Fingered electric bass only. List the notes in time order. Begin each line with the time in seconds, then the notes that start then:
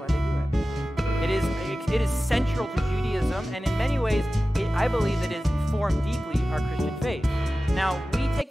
0.09 C#2
0.99 G#1
1.88 B1
2.33 G#1
2.77 F#1
3.67 A1
4.34 G#1
4.56 A1
5.00 A1
5.46 D2
5.90 C#2
6.34 B1
7.24 C#2
8.13 G#1